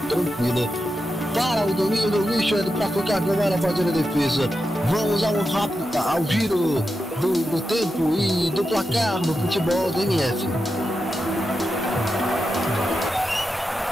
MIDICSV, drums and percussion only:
0, 0, Header, 1, 2, 480
1, 0, Start_track
1, 0, Key_signature, 1, "minor"
1, 0, Tempo, 472441
1, 25, Time_signature, 4, 2, 24, 8
1, 13299, End_track
2, 0, Start_track
2, 0, Title_t, "Drums"
2, 27, Note_on_c, 9, 82, 41
2, 128, Note_off_c, 9, 82, 0
2, 151, Note_on_c, 9, 82, 19
2, 252, Note_off_c, 9, 82, 0
2, 266, Note_on_c, 9, 82, 67
2, 368, Note_off_c, 9, 82, 0
2, 390, Note_on_c, 9, 82, 32
2, 492, Note_off_c, 9, 82, 0
2, 506, Note_on_c, 9, 82, 40
2, 607, Note_off_c, 9, 82, 0
2, 630, Note_on_c, 9, 82, 21
2, 732, Note_off_c, 9, 82, 0
2, 746, Note_on_c, 9, 82, 71
2, 848, Note_off_c, 9, 82, 0
2, 870, Note_on_c, 9, 82, 31
2, 972, Note_off_c, 9, 82, 0
2, 986, Note_on_c, 9, 82, 42
2, 1088, Note_off_c, 9, 82, 0
2, 1110, Note_on_c, 9, 82, 20
2, 1212, Note_off_c, 9, 82, 0
2, 1226, Note_on_c, 9, 82, 64
2, 1328, Note_off_c, 9, 82, 0
2, 1350, Note_on_c, 9, 82, 30
2, 1451, Note_off_c, 9, 82, 0
2, 1466, Note_on_c, 9, 82, 40
2, 1567, Note_off_c, 9, 82, 0
2, 1590, Note_on_c, 9, 82, 19
2, 1692, Note_off_c, 9, 82, 0
2, 1706, Note_on_c, 9, 82, 71
2, 1808, Note_off_c, 9, 82, 0
2, 1830, Note_on_c, 9, 82, 32
2, 1932, Note_off_c, 9, 82, 0
2, 1946, Note_on_c, 9, 82, 44
2, 2047, Note_off_c, 9, 82, 0
2, 2070, Note_on_c, 9, 82, 21
2, 2172, Note_off_c, 9, 82, 0
2, 2186, Note_on_c, 9, 82, 71
2, 2288, Note_off_c, 9, 82, 0
2, 2310, Note_on_c, 9, 82, 34
2, 2412, Note_off_c, 9, 82, 0
2, 2426, Note_on_c, 9, 82, 43
2, 2528, Note_off_c, 9, 82, 0
2, 2550, Note_on_c, 9, 82, 22
2, 2652, Note_off_c, 9, 82, 0
2, 2666, Note_on_c, 9, 82, 74
2, 2768, Note_off_c, 9, 82, 0
2, 2790, Note_on_c, 9, 82, 32
2, 2892, Note_off_c, 9, 82, 0
2, 2906, Note_on_c, 9, 82, 42
2, 3008, Note_off_c, 9, 82, 0
2, 3030, Note_on_c, 9, 82, 22
2, 3131, Note_off_c, 9, 82, 0
2, 3146, Note_on_c, 9, 82, 71
2, 3247, Note_off_c, 9, 82, 0
2, 3270, Note_on_c, 9, 82, 33
2, 3371, Note_off_c, 9, 82, 0
2, 3386, Note_on_c, 9, 82, 40
2, 3487, Note_off_c, 9, 82, 0
2, 3510, Note_on_c, 9, 82, 20
2, 3612, Note_off_c, 9, 82, 0
2, 3625, Note_on_c, 9, 82, 78
2, 3727, Note_off_c, 9, 82, 0
2, 3749, Note_on_c, 9, 82, 33
2, 3851, Note_off_c, 9, 82, 0
2, 3866, Note_on_c, 9, 82, 44
2, 3967, Note_off_c, 9, 82, 0
2, 3990, Note_on_c, 9, 82, 20
2, 4091, Note_off_c, 9, 82, 0
2, 4106, Note_on_c, 9, 82, 72
2, 4207, Note_off_c, 9, 82, 0
2, 4230, Note_on_c, 9, 82, 33
2, 4332, Note_off_c, 9, 82, 0
2, 4346, Note_on_c, 9, 82, 44
2, 4447, Note_off_c, 9, 82, 0
2, 4470, Note_on_c, 9, 82, 23
2, 4572, Note_off_c, 9, 82, 0
2, 4586, Note_on_c, 9, 82, 76
2, 4687, Note_off_c, 9, 82, 0
2, 4710, Note_on_c, 9, 82, 33
2, 4812, Note_off_c, 9, 82, 0
2, 4826, Note_on_c, 9, 82, 43
2, 4927, Note_off_c, 9, 82, 0
2, 4950, Note_on_c, 9, 82, 21
2, 5052, Note_off_c, 9, 82, 0
2, 5066, Note_on_c, 9, 82, 71
2, 5168, Note_off_c, 9, 82, 0
2, 5190, Note_on_c, 9, 82, 32
2, 5291, Note_off_c, 9, 82, 0
2, 5306, Note_on_c, 9, 82, 42
2, 5407, Note_off_c, 9, 82, 0
2, 5430, Note_on_c, 9, 82, 22
2, 5532, Note_off_c, 9, 82, 0
2, 5545, Note_on_c, 9, 82, 79
2, 5647, Note_off_c, 9, 82, 0
2, 5669, Note_on_c, 9, 82, 34
2, 5771, Note_off_c, 9, 82, 0
2, 6025, Note_on_c, 9, 46, 93
2, 6126, Note_off_c, 9, 46, 0
2, 6389, Note_on_c, 9, 45, 76
2, 6491, Note_off_c, 9, 45, 0
2, 6505, Note_on_c, 9, 46, 100
2, 6607, Note_off_c, 9, 46, 0
2, 6869, Note_on_c, 9, 45, 77
2, 6971, Note_off_c, 9, 45, 0
2, 6985, Note_on_c, 9, 46, 95
2, 7087, Note_off_c, 9, 46, 0
2, 7465, Note_on_c, 9, 46, 100
2, 7567, Note_off_c, 9, 46, 0
2, 7946, Note_on_c, 9, 46, 103
2, 8047, Note_off_c, 9, 46, 0
2, 8310, Note_on_c, 9, 45, 75
2, 8412, Note_off_c, 9, 45, 0
2, 8425, Note_on_c, 9, 46, 103
2, 8527, Note_off_c, 9, 46, 0
2, 8905, Note_on_c, 9, 46, 96
2, 9007, Note_off_c, 9, 46, 0
2, 9030, Note_on_c, 9, 45, 89
2, 9131, Note_off_c, 9, 45, 0
2, 9385, Note_on_c, 9, 46, 107
2, 9487, Note_off_c, 9, 46, 0
2, 9510, Note_on_c, 9, 45, 75
2, 9611, Note_off_c, 9, 45, 0
2, 9865, Note_on_c, 9, 46, 103
2, 9967, Note_off_c, 9, 46, 0
2, 10229, Note_on_c, 9, 45, 75
2, 10331, Note_off_c, 9, 45, 0
2, 10345, Note_on_c, 9, 46, 102
2, 10447, Note_off_c, 9, 46, 0
2, 10710, Note_on_c, 9, 45, 73
2, 10812, Note_off_c, 9, 45, 0
2, 10826, Note_on_c, 9, 46, 97
2, 10927, Note_off_c, 9, 46, 0
2, 11305, Note_on_c, 9, 46, 116
2, 11407, Note_off_c, 9, 46, 0
2, 11785, Note_on_c, 9, 46, 104
2, 11887, Note_off_c, 9, 46, 0
2, 12149, Note_on_c, 9, 45, 76
2, 12251, Note_off_c, 9, 45, 0
2, 12265, Note_on_c, 9, 46, 101
2, 12366, Note_off_c, 9, 46, 0
2, 12745, Note_on_c, 9, 46, 99
2, 12847, Note_off_c, 9, 46, 0
2, 12869, Note_on_c, 9, 45, 90
2, 12971, Note_off_c, 9, 45, 0
2, 13225, Note_on_c, 9, 46, 109
2, 13299, Note_off_c, 9, 46, 0
2, 13299, End_track
0, 0, End_of_file